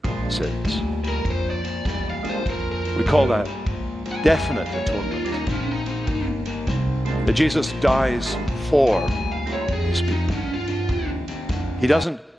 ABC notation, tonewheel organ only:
X:1
M:4/4
L:1/8
Q:"Swing" 1/4=100
K:Bbmix
V:1 name="Tonewheel organ"
[A,B,DF] z6 [A,B,DF] | z2 [A,B,DF] z4 z | z [G,B,_DE] z4 z [A,B,=DF] | z3 [A,B,DF] z3 [=A,CEF] |
z8 |]